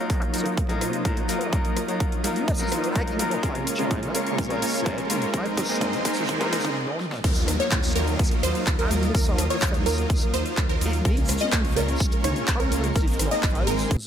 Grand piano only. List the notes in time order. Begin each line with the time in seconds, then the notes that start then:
Already playing: F#3 D#4
0.00 F4 A#4
0.33 F#3 D#4 F4 A#4
0.69 F#3 D#4 F4 A#4
1.04 F#3 D#4 F4 A#4
1.28 F#3 D#4 F4 A#4
1.52 F#3 D#4 F4 A#4
1.88 F#3 D#4 F4 A#4
2.23 F#3 D#4 F4 A#4
2.59 F#3 D#4 F4 A#4
2.95 F#3 D#4 F4 A#4
3.19 F#3 D#4 F4 A#4
3.42 C#3 G#3 C#4 F4 A#4
3.78 C#3 G#3 C#4 F4 A#4
4.14 C#3 G#3 C#4 F4 A#4
4.50 C#3 G#3 C#4 F4 A#4
4.85 C#3 G#3 C#4 F4 A#4
5.09 G#2 G#3 C#4 F4 A#4
5.33 G#2 G#3 C4 D#4 A#4
5.69 G#2 G#3 C4 D#4 A#4
6.04 G#2 G#3 C4 D#4 A#4
6.40 G#2 G#3 C4 D#4 A#4